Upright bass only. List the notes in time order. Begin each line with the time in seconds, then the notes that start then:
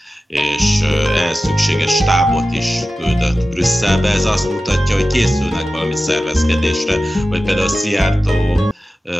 0.60 G#1
1.44 G#1
2.00 G#1
2.26 A#1
3.06 A#1
3.61 A#1
3.87 F#1
4.68 F#1
5.25 C#2
5.51 D#2
6.34 D#2
6.90 D#2
7.17 G#1
8.00 G#1
8.55 G#2